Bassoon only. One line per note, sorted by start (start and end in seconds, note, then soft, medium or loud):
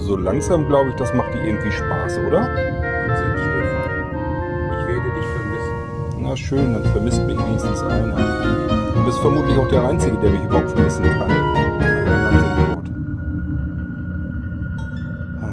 0.23 1.03 D#3 soft
1.01 1.79 E3 soft
1.80 3.31 F3 medium
3.34 4.14 F#3 medium
4.12 4.93 F3 medium
4.94 6.27 A#2 soft
6.58 7.33 F3 medium
7.37 8.14 F3 medium
8.16 8.93 F3 medium
8.95 9.74 F3 medium
9.73 10.51 F#3 medium
10.51 11.30 F#3 medium
11.28 12.07 G#3 medium
12.06 12.74 F#3 medium